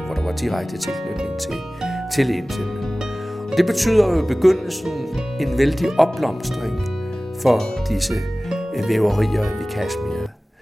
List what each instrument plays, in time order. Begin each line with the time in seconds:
Already playing: upright bass D#2, steel-string acoustic guitar D#3 F#3 F#4, harp G#4, nylon-string guitar A#4
0.16 upright bass D#2, steel-string acoustic guitar C#4
0.49 steel-string acoustic guitar F#3
0.83 steel-string acoustic guitar C#4, harp A#4
0.87 nylon-string guitar C#5
1.16 upright bass D#2, nylon-string guitar C#5
1.49 upright bass A#1, steel-string acoustic guitar A#4, nylon-string guitar D#5
1.81 steel-string acoustic guitar F3, nylon-string guitar F#5
2.15 steel-string acoustic guitar F#3
2.49 upright bass G#1, steel-string acoustic guitar G#2 G#3 B3 D#4, nylon-string guitar D#5
2.82 upright bass G#1, steel-string acoustic guitar B3
3.01 nylon-string guitar D#5
3.15 steel-string acoustic guitar G#3
3.48 steel-string acoustic guitar B3
3.52 nylon-string guitar C#5
3.81 upright bass G#1, steel-string acoustic guitar D#4, nylon-string guitar B4
4.14 upright bass D#2, steel-string acoustic guitar D#4
4.49 steel-string acoustic guitar B3, nylon-string guitar A#4
4.82 steel-string acoustic guitar D#4, nylon-string guitar A#4
5.13 upright bass B1, steel-string acoustic guitar B2 B4
5.17 nylon-string guitar C#5
5.46 upright bass B1, steel-string acoustic guitar D#4
5.79 steel-string acoustic guitar F#3
5.83 nylon-string guitar D#5
6.13 steel-string acoustic guitar D#4
6.44 upright bass B1, steel-string acoustic guitar F#4
6.51 nylon-string guitar D#5
6.78 upright bass F#2, steel-string acoustic guitar B4
7.13 steel-string acoustic guitar D#4
7.44 steel-string acoustic guitar D#4, nylon-string guitar C#5
7.60 steel-string acoustic guitar F#4
7.76 upright bass F#1, steel-string acoustic guitar F#3 A#4
8.10 upright bass F#1, harp A#4
8.44 steel-string acoustic guitar F3
8.51 nylon-string guitar C#5
8.77 steel-string acoustic guitar F#3
8.83 nylon-string guitar A#4
9.10 upright bass G#1, steel-string acoustic guitar G#2 G#4
9.43 upright bass D#2, steel-string acoustic guitar B3, harp F#4
9.77 steel-string acoustic guitar G#3
9.82 nylon-string guitar B4
10.10 steel-string acoustic guitar B3